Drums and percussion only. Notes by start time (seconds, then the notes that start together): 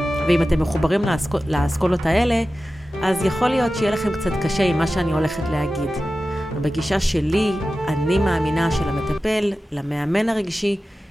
0.07 darbuka ka
0.19 darbuka tek, frame drum
0.48 darbuka ka
0.62 darbuka ka
0.75 darbuka tek, frame drum
1.03 frame drum, darbuka dum
1.18 darbuka ka
1.31 darbuka ka
1.45 darbuka ka
1.57 darbuka tek, frame drum
1.72 darbuka ka
1.86 darbuka tek
1.99 darbuka ka
2.11 frame drum
2.38 frame drum
2.93 frame drum
3.20 frame drum
3.76 frame drum
4.31 frame drum
5.14 frame drum
5.41 frame drum
5.96 frame drum
6.51 frame drum, darbuka dum
6.78 darbuka tek, frame drum
7.32 darbuka tek, frame drum
7.60 darbuka dum, frame drum
7.74 darbuka ka
8.01 darbuka ka
8.14 darbuka dum, frame drum
8.42 darbuka ka
8.69 darbuka dum, frame drum
8.84 darbuka ka
8.98 frame drum
9.11 darbuka ka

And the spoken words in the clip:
ואם אתם מחוברים לאסכולות האלה, אז יכול להיות שיהיה לכם קצת קשה עם מה שאני הולכת להגיד. אבל בגישה שלי, אני מאמינה שלמטפל, למאמן הרגשי,